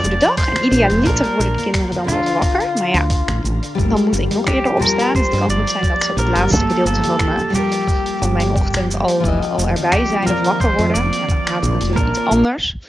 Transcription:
Already playing: F3 F4 A#4 D5
0.03 F1, cabasa
0.21 open hi-hat, cabasa
0.37 C5, kick, open hi-hat, cabasa
0.55 finger snap, open hi-hat, high conga, cabasa
0.71 A#1, cabasa
0.90 F1, open hi-hat, cabasa
1.02 A#1 A#3 F4, kick, open hi-hat
1.06 A#4 D5 A5, cabasa
1.24 open hi-hat, cabasa
1.40 A#1, cabasa
1.57 open hi-hat, high conga, cabasa
1.74 finger snap, kick, open hi-hat, cabasa
1.92 open hi-hat, high conga, cabasa
2.04 D3 D4 F4, low conga
2.09 F4 A4, cabasa
2.26 open hi-hat, cabasa
2.42 kick, open hi-hat, cabasa
2.60 open hi-hat, cabasa
2.77 cabasa
2.94 D2, open hi-hat, cabasa
3.10 kick, open hi-hat, cabasa
3.28 A1, finger snap, open hi-hat, high conga, low conga, cabasa
3.44 A1, cabasa
3.63 open hi-hat, cabasa
3.75 G1 F3 G3 A#3 F4 G4, kick
3.79 A4 A#4, cabasa
3.97 open hi-hat, cabasa
4.12 G1, high bongo, cabasa
4.31 open hi-hat, high conga, cabasa
4.47 G4, finger snap, kick, cabasa
4.65 high bongo, cabasa
4.77 G3 F4, low conga
4.82 A#4 A5, cabasa
4.99 open hi-hat, cabasa
5.15 C5, kick, cabasa
5.32 G2, open hi-hat, high bongo, cabasa
5.49 G1 D5, cabasa
5.67 open hi-hat, cabasa
5.83 kick, cabasa
6.01 finger snap, open hi-hat, cabasa
6.17 A#1 A#4, cabasa
6.35 G1, open hi-hat, cabasa
6.47 G1 G3 F4, kick
6.52 A#3 A4, cabasa
6.70 open hi-hat, cabasa
6.85 G1 A4, cabasa
7.04 open hi-hat, high conga, cabasa
7.19 finger snap, kick, cabasa
7.38 high bongo, high conga, cabasa
7.50 G3 F4, low conga
7.54 G4 A4 A#4, cabasa
7.72 open hi-hat, cabasa
7.88 kick, cabasa
8.06 open hi-hat, cabasa
8.22 G1, high bongo, cabasa
8.40 open hi-hat, cabasa
8.56 kick, cabasa
8.74 finger snap, open hi-hat, low conga, cabasa
8.91 cabasa
9.08 open hi-hat, cabasa
9.20 F1 D#3 F3 C4 F4, kick
9.24 F4 A#4 D#5, cabasa
9.42 open hi-hat, cabasa
9.58 F1, high bongo, cabasa
9.76 open hi-hat, high conga, cabasa
9.92 G4, finger snap, kick, cabasa
10.10 high bongo, cabasa
10.22 F3 F4 A#4
10.27 A#4 D5, low conga, cabasa
10.44 open hi-hat, cabasa
10.60 C5, kick, cabasa
10.79 F2, open hi-hat, high bongo, cabasa
10.94 F1 D5, cabasa
11.13 open hi-hat, cabasa
11.29 kick, cabasa
11.47 finger snap, open hi-hat, cabasa
11.63 A#1, cabasa
11.81 F1, open hi-hat, cabasa
11.93 A#3 F4 A#4
11.97 A#1 D3 F4 D5 A5, kick, cabasa
12.15 open hi-hat, cabasa
12.31 A#1, cabasa

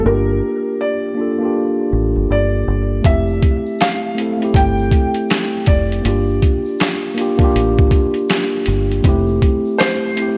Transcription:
0.02 G1 A#3 D4 A#4
0.07 F4 G4
0.81 D5
1.15 A#3 D4
1.19 F4 A4
1.38 A#3 D4
1.43 F4 G4
1.93 A1
2.16 G1
2.30 G1 D5
2.68 G1
3.02 F1 A3 C4 E5, kick, closed hi-hat, shaker
3.06 E4 G4
3.27 shaker
3.42 kick, closed hi-hat
3.66 shaker
3.79 F5, snare, clap, closed hi-hat, shaker
4.02 shaker
4.15 A3 C4, closed hi-hat, shaker
4.19 E4 A4
4.38 A3 C4, closed hi-hat, shaker
4.42 E4 G4
4.54 G1 G5, kick, closed hi-hat, shaker
4.78 shaker
4.91 kick, closed hi-hat, shaker
5.14 closed hi-hat, shaker
5.29 snare, clap, closed hi-hat, shaker
5.53 shaker
5.66 F1 D5, kick, closed hi-hat, shaker
5.91 closed hi-hat, shaker
6.02 G1 A#3 D4, closed hi-hat, shaker
6.06 F4 G4
6.27 shaker
6.42 kick, closed hi-hat
6.66 shaker
6.79 snare, clap, closed hi-hat, shaker
7.02 shaker
7.15 A#3 D4, closed hi-hat, shaker
7.19 F4 G4
7.38 A#3 D4, kick, closed hi-hat, shaker
7.42 F4 G4
7.55 A1, closed hi-hat, shaker
7.78 kick, shaker
7.91 kick, closed hi-hat, shaker
8.14 closed hi-hat, shaker
8.28 snare, clap, closed hi-hat, shaker
8.52 shaker
8.66 G1, closed hi-hat, shaker
8.91 closed hi-hat, shaker
9.02 F1 G3 C4, kick, closed hi-hat, shaker
9.07 A3 E4 G4
9.27 shaker
9.42 kick, closed hi-hat
9.65 shaker
9.78 C5, snare, clap, closed hi-hat, shaker
10.02 shaker
10.15 A3 C4, closed hi-hat, shaker
10.20 E4 G4

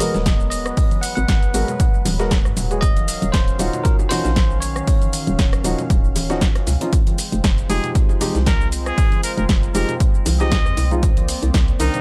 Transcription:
Already playing: F#3 G#3 B3 A#4
0.00 G#3 B3 F#4 A#4 D#5, closed hi-hat, open hi-hat, high conga, low conga, shaker
0.14 D#1, snare, closed hi-hat, shaker
0.26 kick, snare, closed hi-hat, high conga, shaker
0.40 shaker
0.50 B4 D#5, closed hi-hat, open hi-hat, shaker
0.66 cross-stick, closed hi-hat, shaker
0.77 kick, closed hi-hat, open hi-hat, shaker
0.91 closed hi-hat, high conga, shaker
1.01 F#5, closed hi-hat, open hi-hat, shaker
1.16 G#1 F#5, closed hi-hat, shaker
1.28 G#1, kick, snare, closed hi-hat, shaker
1.43 closed hi-hat, shaker
1.54 G#1 G#3 B3 F#4 A#4, closed hi-hat, open hi-hat, shaker
1.68 closed hi-hat, low conga, shaker
1.80 kick, closed hi-hat, shaker
1.94 shaker
2.05 D#1, closed hi-hat, open hi-hat, high bongo, high conga, shaker
2.19 G#3 B3 F#4 A#4, snare, closed hi-hat, shaker
2.31 kick, snare, closed hi-hat, shaker
2.45 G#2, cross-stick, shaker
2.57 D#1, closed hi-hat, open hi-hat, low conga, shaker
2.71 G#3 B3 F#4 G#4, closed hi-hat, shaker
2.81 D#3 C#4 D#5 F5, kick, closed hi-hat, shaker
2.96 closed hi-hat, high conga, shaker
3.08 snare, closed hi-hat, open hi-hat, shaker
3.22 D#1, closed hi-hat, shaker
3.32 D#1 C5, kick, snare, closed hi-hat, shaker
3.48 closed hi-hat, shaker
3.59 D#1 C#4 D#4 F4 F#4, closed hi-hat, open hi-hat, shaker
3.73 closed hi-hat, low conga, shaker
3.84 A#4, kick, closed hi-hat, high bongo, shaker
3.99 high bongo, shaker
4.09 F3 C#4 D#4 F#4 C5, snare, closed hi-hat, open hi-hat, high conga, low conga, shaker
4.25 A#1, snare, closed hi-hat, shaker
4.36 kick, snare, closed hi-hat, high conga, shaker
4.51 shaker
4.60 C#5, closed hi-hat, open hi-hat, shaker
4.76 cross-stick, closed hi-hat, shaker
4.87 kick, closed hi-hat, open hi-hat, shaker
5.02 closed hi-hat, high conga, shaker
5.13 closed hi-hat, open hi-hat, shaker
5.27 D#1, closed hi-hat, shaker
5.39 D#1, kick, snare, closed hi-hat, shaker
5.53 cross-stick, closed hi-hat, shaker
5.64 D#1 F3 C#4 D#4 F#4, closed hi-hat, open hi-hat, high conga, shaker
5.79 closed hi-hat, low conga, shaker
5.90 D#1, kick, closed hi-hat, shaker
6.04 shaker
6.16 closed hi-hat, open hi-hat, high bongo, high conga, shaker
6.30 F3 C#4 D#4 F#4, snare, closed hi-hat, shaker
6.41 kick, snare, closed hi-hat, shaker
6.55 cross-stick, closed hi-hat, shaker
6.67 C#2, snare, closed hi-hat, open hi-hat, low conga, shaker
6.81 F3 C#4 D#4 F4, closed hi-hat, shaker
6.93 G#3 C4 F4 C5, kick, closed hi-hat, shaker
7.07 closed hi-hat, high conga, shaker
7.18 snare, closed hi-hat, open hi-hat, shaker
7.32 F1, closed hi-hat, shaker
7.44 F1, kick, snare, closed hi-hat, shaker
7.58 closed hi-hat, shaker
7.69 F1 F3 G#3 D#4 G4 G#4, closed hi-hat, open hi-hat, shaker
7.84 closed hi-hat, low conga, shaker
7.95 kick, closed hi-hat, high bongo, shaker
8.09 high bongo, shaker
8.21 F3 G#3 D#4 G4, closed hi-hat, open hi-hat, high conga, low conga, shaker
8.35 C2, snare, closed hi-hat, shaker
8.46 A#4, kick, snare, closed hi-hat, high conga, shaker
8.61 shaker
8.72 closed hi-hat, open hi-hat, shaker
8.86 G#4, cross-stick, closed hi-hat, shaker
8.98 kick, closed hi-hat, open hi-hat, shaker
9.12 closed hi-hat, high conga, shaker
9.23 A#4, closed hi-hat, open hi-hat, shaker
9.37 F1 A#4, closed hi-hat, shaker
9.49 F1, kick, snare, closed hi-hat, shaker
9.63 closed hi-hat, shaker
9.74 F1 F3 G#3 D#4 G4 A#4, closed hi-hat, open hi-hat, shaker
9.89 closed hi-hat, low conga, shaker
10.00 kick, closed hi-hat, shaker
10.15 shaker
10.26 C2, closed hi-hat, open hi-hat, high bongo, high conga, shaker
10.40 F3 G#3 D#4 G4 D#5, snare, closed hi-hat, shaker
10.52 kick, snare, closed hi-hat, shaker
10.66 F2, cross-stick, shaker
10.77 C2, closed hi-hat, open hi-hat, low conga, shaker
10.91 F3 G#3 D#4 F4, closed hi-hat, shaker
11.03 A#3 C5 D5, kick, closed hi-hat, shaker
11.17 closed hi-hat, high conga, shaker
11.28 snare, closed hi-hat, open hi-hat, shaker
11.43 C2, closed hi-hat, shaker
11.54 C2, kick, snare, closed hi-hat, shaker
11.68 closed hi-hat, shaker
11.80 C2 D#3 C4 D4 D#4 A#4, closed hi-hat, open hi-hat, shaker
11.94 closed hi-hat, low conga, shaker

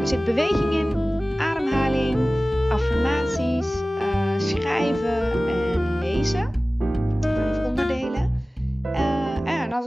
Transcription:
Already playing: G4
0.11 E2
0.39 G#4
0.51 D2 D3 G#3 C4 E4
0.91 G1 E4
1.20 G4
1.31 A1
1.57 G4, muted upright bass stroke
1.72 G1 D3 G3 C4 E4
2.12 B1 A4
2.52 C2
2.81 A#4
2.92 D2 D3 G3 C4 E4
3.33 E2 E4
3.61 G4
3.73 F2
4.01 G4
4.13 G2
4.40 E3 A3 D4 G4
4.54 E2 A4
4.79 F3 A#3 D#4 F4
4.94 D#2
5.07 C#2
5.21 A#1 A#4
5.34 C#2 F3 A#3 D#4 G4
5.73 D#2
5.77 F4
6.02 G4
6.14 G#1 F3 A#3 D#4 G4
6.54 A#1
6.80 F3 A#3 D#4 G4
6.95 G#1
7.23 D#4
7.35 G1 A3 D4 G4 B4
7.75 D2 F4
8.01 A3 D4 G4 B4, muted upright bass stroke
8.16 B1
8.42 muted upright bass stroke
8.56 C2
8.85 E4 B4 C5 E5
8.97 D2 E3 A3 D4 G4
9.01 D5
9.26 C4 E4 G4 C5
9.36 E2

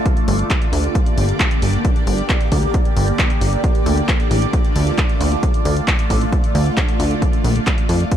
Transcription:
0.06 kick, closed hi-hat
0.17 closed hi-hat
0.28 G1, open hi-hat
0.39 closed hi-hat
0.50 kick, clap, closed hi-hat
0.62 closed hi-hat
0.73 D2, open hi-hat
0.84 closed hi-hat
0.95 kick, closed hi-hat
1.06 closed hi-hat
1.17 G1, open hi-hat
1.29 closed hi-hat
1.40 kick, clap, closed hi-hat
1.51 closed hi-hat
1.62 G1, open hi-hat
1.73 closed hi-hat
1.85 kick, closed hi-hat
1.96 closed hi-hat
2.07 G1, open hi-hat
2.18 closed hi-hat
2.29 kick, clap, closed hi-hat
2.41 closed hi-hat
2.52 D2, kick, open hi-hat
2.63 closed hi-hat
2.74 kick, closed hi-hat
2.85 closed hi-hat
2.97 G1, open hi-hat
3.08 closed hi-hat
3.19 kick, clap, closed hi-hat
3.30 closed hi-hat
3.41 G1, open hi-hat
3.53 closed hi-hat
3.64 kick, closed hi-hat
3.75 closed hi-hat
3.86 D2, open hi-hat
3.97 closed hi-hat
4.09 kick, clap, closed hi-hat
4.20 closed hi-hat
4.31 A1, open hi-hat
4.42 closed hi-hat
4.53 kick, closed hi-hat
4.65 closed hi-hat
4.76 D2, open hi-hat
4.87 closed hi-hat
4.98 kick, clap, closed hi-hat
5.09 closed hi-hat
5.21 D2, open hi-hat
5.32 closed hi-hat
5.43 kick, closed hi-hat
5.54 closed hi-hat
5.65 D2, open hi-hat
5.77 closed hi-hat
5.88 kick, clap, closed hi-hat
5.99 closed hi-hat
6.10 A1, kick, open hi-hat
6.21 closed hi-hat
6.32 kick, closed hi-hat
6.44 closed hi-hat
6.55 D2, open hi-hat
6.66 closed hi-hat
6.77 kick, clap, closed hi-hat
6.89 closed hi-hat
7.00 D2, open hi-hat
7.11 closed hi-hat
7.22 kick, closed hi-hat
7.33 closed hi-hat
7.44 A#1, open hi-hat
7.56 closed hi-hat
7.67 kick, clap, closed hi-hat
7.78 closed hi-hat
7.89 F2, open hi-hat
8.00 closed hi-hat
8.11 kick, closed hi-hat

